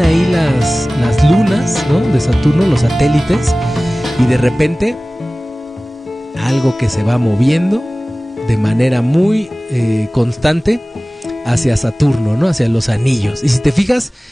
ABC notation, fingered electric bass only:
X:1
M:4/4
L:1/8
Q:1/4=104
K:A
V:1 name="Fingered electric bass" clef=bass
D,, D,,3 A,,,2 D,, D,, | D,, D,,3 A,,,2 D,, D,, | z8 | z8 |
z8 | z8 |]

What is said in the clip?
ahí las, las lunas, ¿no? De Saturno, los satélites. Y de repente algo que se va moviendo de manera muy eh, constante hacia Saturno, ¿no? Hacia los anillos. Y si te fijas,